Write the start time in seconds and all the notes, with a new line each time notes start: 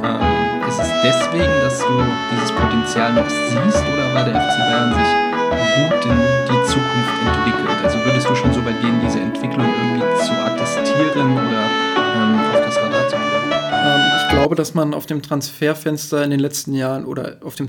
Already playing: A2 E3
0.03 C#4 E4 A4, bodhran
0.20 E3 G#3 B3 E4 G#4, bodhran
0.32 G#3 B3 E4
0.52 G#3 B3 E4
0.61 E3 G#3 B3 E4 B4, bodhran
0.79 E3 G#3 B3 E5, bodhran
0.83 E4
0.91 G#3 B3 E4
1.11 G#3 B3 E4
1.20 E3 G#3 B3 E4 D5, bodhran
1.39 F#3 A3 C#4 F#4 C#5, bodhran
1.51 A3 C#4 F#4
1.71 A3 C#4 F#4
1.79 F#3 A3 C#4 F#4 B4, bodhran
1.98 F#3 A3 C#4 F#4 A4, bodhran
2.09 A3 C#4 F#4
2.29 A3 C#4 F#4
2.37 F#3 A3 G#4, bodhran
2.41 C#4 F#4
2.56 D2 A2 D3 A3 D4 F#4, bodhran
2.61 F#4
2.69 D3 A3 D4 F#4
2.88 D3 A3 D4 F#4
2.96 D3 A3 D4 F#4 A4, bodhran
3.00 A4
3.16 D2 A2 D3 A3 D4 F#4 D5, bodhran
3.27 D3 A3 D4 F#4
3.47 D3 A3 D4 F#4
3.51 D5
3.56 D3 A3 D4 F#4 C#5, bodhran
3.60 C#5
3.74 D2 A2 D3 A3 D4 F#4 D5, bodhran
3.78 D5
3.86 D3 A3 D4 F#4
4.06 D3 A3 D4 F#4
4.15 D3 A3 D4 F#4 E5, bodhran
4.32 D2 A2 D3 A3 D4 F#4 F#5, bodhran
4.38 F#5
4.43 D3 A3 D4 F#4
4.49 F#5
4.60 D4 F#4 F#5
4.65 D3 A3
4.73 D3 A3 D4 F#4 A4, bodhran
4.91 E3 G#3 B3 E4 G#4, bodhran
4.96 G#4
5.03 G#3 B3 E4
5.23 G#3 B3 E4
5.32 E3 G#3 B3 E4 B4, bodhran
5.36 B4
5.50 E3 G#3 B3 E4 E5, bodhran
5.60 G#3 B3 E4
5.81 G#3 B3 E4
5.90 E3 G#3 B3 E4 D5, bodhran
6.09 F#3 A3 C#4 F#4 C#5, bodhran
6.19 A3 C#4 F#4
6.38 A3 C#4 F#4
6.49 F#3 A3 C#4 F#4 B4, bodhran
6.68 F#3 A3 C#4 F#4 A4, bodhran
6.78 A3 C#4 F#4
6.97 A3 C#4 F#4
7.06 F#3 A3 C#4 F#4 G#4, bodhran
7.25 D2 A2 D3 A3 D4 F#4, bodhran
7.35 D3 A3 D4 F#4
7.40 F#4
7.54 A3 D4 F#4
7.58 D3
7.66 D3 A3 D4 F#4 A4, bodhran
7.83 D2 A2 D3 A3 D4 F#4 D5, bodhran
7.95 D3 A3 D4 F#4
8.08 C#5
8.14 D3 A3 D4 F#4
8.24 D3 A3 D4 F#4 B4, bodhran
8.43 A2 E3 A3 C#4 E4 A4, bodhran
8.54 A3 C#4 E4
8.73 A3 C#4 E4
8.83 E3 A3 C#4 E4, bodhran
9.03 A2 E3 A3 C#4 E4, bodhran
9.13 A3 C#4 E4
9.32 A3 C#4 E4
9.41 E3 A3 C#4 E4
9.59 E3 G#3 B3 E4 G#4
9.70 G#3 B3 E4
9.89 G#3 B3 E4
9.99 E3 G#3 B3 E4 B4
10.18 E3 G#3 B3 E4 E5
10.29 G#3 B3 E4
10.49 G#3 B3 E4
10.57 E3 G#3 B3 E4 D5
10.77 F#3 A3 C#4 F#4 C#5
10.88 A3 C#4 F#4
11.00 C#5
11.08 A3 C#4 F#4
11.17 F#3 A3 C#4 F#4 B4
11.29 G#4
11.35 F#3 A3 C#4 F#4 A4
11.47 A3 C#4 F#4
11.69 A3 C#4 F#4
11.77 F#3 A3 C#4 F#4
11.96 D2 A2 D3 A3 D4 F#4
12.06 D3 A3 D4 F#4
12.27 D3 A3 D4 F#4
12.35 D3 A3 D4 F#4 A4
12.53 D2 A2 D3 A3 D4 F#4 D5
12.66 D3 A3 D4 F#4
12.76 D5
12.86 D3 A3 D4 F#4
12.92 D3 A3 C#5
12.97 D4 F#4
13.12 D2 A2 D3 A3 D4 F#4 D5
13.22 D3 A3 D4 F#4
13.34 D5
13.42 D3 A3 D4 F#4
13.51 D3 A3 D4 F#4 E5
13.70 D2 A2 D3 A3 D4 F#4 F#5
13.80 D3 A3 D4 F#4
14.01 D3 A3 D4 F#4
14.09 D3 A3 D4 F#4 A4
14.29 E3 G#3 B3 E4 G#4, bodhran
14.40 B3 E4